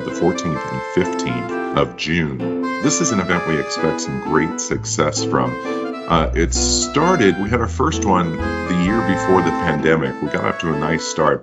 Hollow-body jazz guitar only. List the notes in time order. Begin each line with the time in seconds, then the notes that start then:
0.10 C4 E4 A4 C5
1.01 C4 E4 F4 A4
1.48 C4 E4 F4 A4
2.39 C4 D4 F4 A4
2.84 C4 D4 F4 A4
3.76 B3 D4 E4 G#4
4.25 B3 D4 E4 G#4
5.17 B3 C4 E4 A4
5.65 B3 C4 E4 A4
6.55 B3 D4 F4 B4
7.01 B3 D4 F4 B4
7.92 A3 B3 E4 A4
8.38 G#3 B3 E4 G#4
9.31 A3 C4 E4 G4
9.78 A3 C4 E4 G4
10.71 B3 C#4 E4 A4
11.17 B3 C#4 E4 A4